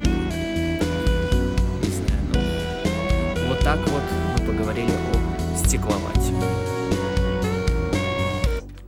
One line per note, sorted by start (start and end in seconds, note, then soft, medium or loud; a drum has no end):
0.03 0.41 E2 medium
0.03 1.29 G3 medium
0.03 1.29 B3 medium
0.03 1.29 D4 medium
0.03 1.30 E4 medium
0.03 0.32 F#4 medium
0.03 kick loud
0.03 closed hi-hat medium
0.31 0.83 E4 medium
0.31 closed hi-hat medium
0.56 0.74 E2 medium
0.56 closed hi-hat medium
0.81 1.00 E2 loud
0.81 1.83 B4 loud
0.81 snare loud
0.81 closed hi-hat medium
1.07 1.25 E2 medium
1.07 kick medium
1.07 closed hi-hat medium
1.31 1.50 F#2 medium
1.31 2.31 F#3 medium
1.31 2.31 B3 medium
1.31 2.32 C#4 medium
1.31 2.32 F#4 medium
1.31 kick medium
1.31 closed hi-hat medium
1.58 1.76 F#2 medium
1.58 kick medium
1.58 closed hi-hat medium
1.83 2.01 F#2 medium
1.83 snare loud
1.83 closed hi-hat medium
2.08 2.26 D2 medium
2.08 kick medium
2.08 closed hi-hat medium
2.33 2.70 E2 medium
2.33 6.11 G3 medium
2.33 4.33 G3 medium
2.33 4.33 B3 medium
2.33 4.33 E4 medium
2.33 2.81 B4 loud
2.33 6.11 E5 medium
2.33 8.39 F#5 medium
2.33 4.34 F#5 medium
2.33 6.11 B5 medium
2.33 kick loud
2.33 crash medium
2.59 closed hi-hat medium
2.85 3.03 E2 medium
2.85 3.32 C#5 loud
2.85 snare loud
2.85 closed hi-hat medium
3.10 3.28 E2 medium
3.10 kick medium
3.10 closed hi-hat medium
3.36 3.54 E2 medium
3.36 3.89 B4 loud
3.36 closed hi-hat medium
3.61 3.87 F#2 medium
3.61 kick medium
3.61 closed hi-hat medium
3.87 4.05 E2 loud
3.87 4.40 G4 medium
3.87 snare loud
3.87 closed hi-hat medium
4.12 4.30 E2 medium
4.12 open hi-hat medium
4.36 4.74 E2 loud
4.36 6.11 G3 medium
4.36 6.11 B3 medium
4.36 6.12 E4 medium
4.36 4.63 E4 medium
4.36 6.12 A4 medium
4.36 kick loud
4.36 closed hi-hat medium
4.63 5.61 F#4 medium
4.63 closed hi-hat medium
4.88 5.06 E2 loud
4.88 snare loud
4.88 closed hi-hat medium
5.13 5.32 E2 medium
5.13 kick medium
5.13 closed hi-hat medium
5.39 5.64 E2 medium
5.39 closed hi-hat medium
5.64 5.89 F#2 medium
5.64 kick medium
5.64 closed hi-hat medium
5.89 6.08 E2 medium
5.89 6.14 B5 medium
5.89 snare loud
5.89 closed hi-hat medium
6.15 6.70 F#2 medium
6.15 8.14 A#2 medium
6.15 8.14 F#3 medium
6.15 8.15 C#4 medium
6.15 8.15 F#4 medium
6.15 8.41 C#5 medium
6.15 6.39 F#5 medium
6.15 8.41 A#5 medium
6.15 8.41 C#6 medium
6.15 kick loud
6.15 open hi-hat medium
6.41 6.94 A#4 medium
6.41 closed hi-hat medium
6.66 closed hi-hat medium
6.91 7.09 F#2 loud
6.91 7.43 B4 loud
6.91 snare loud
6.91 closed hi-hat medium
7.17 7.35 F#2 medium
7.17 kick medium
7.17 closed hi-hat medium
7.42 7.60 F#2 loud
7.42 7.90 A#4 medium
7.42 closed hi-hat medium
7.67 7.86 E2 medium
7.67 kick medium
7.67 closed hi-hat medium
7.93 8.11 F#2 medium
7.93 8.48 C#5 loud
7.93 snare loud
7.93 closed hi-hat medium
8.19 8.37 F#2 medium
8.19 open hi-hat medium
8.44 8.61 A#4 loud
8.44 kick loud
8.44 crash medium